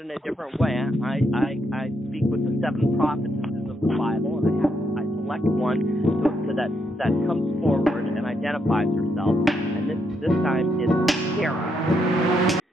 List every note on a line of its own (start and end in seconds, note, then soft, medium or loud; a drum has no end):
0.59 1.18 C#3 medium
0.59 1.19 G#3 medium
0.59 1.20 A#3 medium
0.59 1.20 C4 medium
0.64 1.21 F4 medium
1.20 2.19 C#3 medium
1.20 2.20 G#3 medium
1.20 2.20 A#3 medium
1.20 2.21 C4 medium
1.24 2.21 F4 medium
1.42 snare loud
2.21 2.79 C#3 medium
2.21 2.80 G#3 medium
2.21 2.81 A#3 medium
2.21 2.81 C4 medium
2.25 2.82 F4 medium
2.81 3.61 C#3 medium
2.81 3.62 G#3 medium
2.81 3.62 A#3 medium
2.81 3.63 C4 medium
2.81 3.63 F4 medium
3.03 snare loud
3.81 4.40 D#3 medium
3.81 4.41 G#3 medium
3.81 4.42 A#3 medium
3.81 4.42 C4 medium
3.81 4.43 F#4 medium
4.42 5.41 D#3 medium
4.42 5.42 G#3 medium
4.42 5.42 A#3 medium
4.42 5.43 C4 medium
4.46 5.43 F#4 medium
4.64 snare loud
5.43 6.02 D#3 medium
5.43 6.02 G#3 medium
5.43 6.03 A#3 medium
5.43 6.03 C4 medium
5.43 6.04 F#4 medium
6.03 6.84 D#3 medium
6.03 6.84 G#3 medium
6.03 6.85 A#3 medium
6.03 6.85 C4 medium
6.03 6.86 F#4 medium
6.25 snare loud
7.04 7.63 D#3 medium
7.04 7.64 G#3 medium
7.04 7.64 A#3 medium
7.04 7.65 C#4 medium
7.04 7.65 F4 medium
7.64 8.63 D#3 medium
7.64 8.64 G#3 medium
7.64 8.65 A#3 medium
7.64 8.65 C#4 medium
7.68 8.66 F4 medium
7.86 snare loud
8.65 9.24 D#3 medium
8.65 9.25 G#3 medium
8.65 9.25 A#3 medium
8.65 9.26 C#4 medium
8.69 9.26 F4 medium
9.25 10.06 D#3 medium
9.25 10.06 G#3 medium
9.25 10.07 A#3 medium
9.25 10.07 C#4 medium
9.29 10.08 F4 medium
9.47 snare loud
10.26 10.85 D#3 medium
10.26 10.86 F#3 medium
10.26 10.86 A#3 medium
10.26 10.87 C4 medium
10.26 riser medium
10.30 10.87 F#4 medium
10.86 11.86 D#3 medium
10.86 11.86 F#3 medium
10.86 11.87 A#3 medium
10.86 11.87 C4 medium
10.86 11.88 F#4 medium
11.08 snare loud
11.87 12.46 D#3 medium
11.87 12.47 F#3 medium
11.87 12.47 A#3 medium
11.87 12.48 C4 medium
11.87 12.48 F#4 medium
12.47 12.60 D#3 medium
12.47 12.60 F#3 medium
12.47 12.60 A#3 medium
12.47 12.60 C4 medium
12.47 snare medium
12.51 12.60 F#4 medium